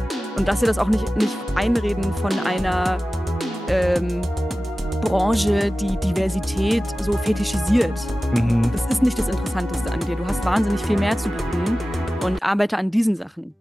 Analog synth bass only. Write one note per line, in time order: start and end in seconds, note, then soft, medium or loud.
0.38 0.48 F#1 loud
0.52 0.62 B1 medium
0.93 1.03 B1 medium
1.07 1.17 B1 medium
1.48 1.58 F#1 medium
1.62 1.72 B1 medium
2.03 2.13 E2 loud
2.17 2.27 E2 medium
2.58 2.68 E1 medium
2.72 2.82 E2 medium
3.13 3.23 E2 medium
3.27 3.37 E2 medium
3.68 3.78 B1 loud
3.82 3.92 E2 medium
4.23 4.33 D#2 medium
4.37 4.47 D#2 medium
4.78 4.88 D#1 medium
4.92 5.02 D#2 medium
5.33 5.43 D#2 medium
5.47 5.57 D#2 medium
5.88 5.99 D#1 medium
6.02 6.12 D#2 medium
6.43 6.54 C#2 medium
6.57 6.67 C#2 medium
6.98 7.09 G#1 medium
7.12 7.22 C#2 medium
7.54 7.64 C#2 medium
7.67 7.77 C#2 medium
8.09 8.19 G#1 medium
8.23 8.33 C#2 medium
8.64 8.74 B1 medium
8.77 8.88 B1 medium
9.19 9.29 F#1 medium
9.33 9.43 B1 medium
9.74 9.84 B1 loud
9.88 9.98 B1 medium
10.29 10.39 F#1 medium
10.43 10.53 B1 medium
10.84 10.94 E2 medium
10.98 11.08 E2 medium
11.39 11.49 E1 medium
11.53 11.63 E2 medium
11.94 12.04 E2 medium
12.08 12.18 E2 medium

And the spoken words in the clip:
Und dass sie das auch nicht, nicht einreden von einer ähm, Branche, die Diversität so fetischisiert. Mhm. Das ist nicht das Interessanteste an dir. Du hast wahnsinnig viel mehr zu bieten und arbeite an diesen Sachen.